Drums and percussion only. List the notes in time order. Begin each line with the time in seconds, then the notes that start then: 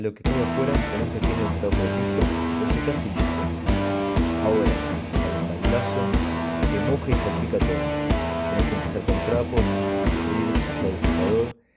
0.26 kick, snare, crash
0.75 kick, snare, crash
1.24 kick, snare, crash
1.72 kick, snare, crash
2.22 kick, snare, crash
2.70 kick, snare, crash
3.19 kick, snare, crash
3.68 kick, snare, crash
4.16 kick, snare, crash
4.66 kick, snare, crash
5.16 kick, snare, crash
5.64 kick, snare, crash
6.13 kick, snare, crash
6.63 kick, snare, crash
7.12 kick, snare, crash
7.61 kick, snare, crash
8.10 kick, snare, crash
8.59 kick, snare, crash
9.08 kick, snare, crash
9.57 kick, snare, crash
10.06 kick, snare, crash
10.55 kick, snare, crash
11.04 kick, snare, crash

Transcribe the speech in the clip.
lo que cae afuera, con un pequeño trapo de piso, lo secas y listo. Ahora, si te cae un baldazo, se moja y salpica todo. Tenés que empezar con trapos, escurrir, pasar el secador,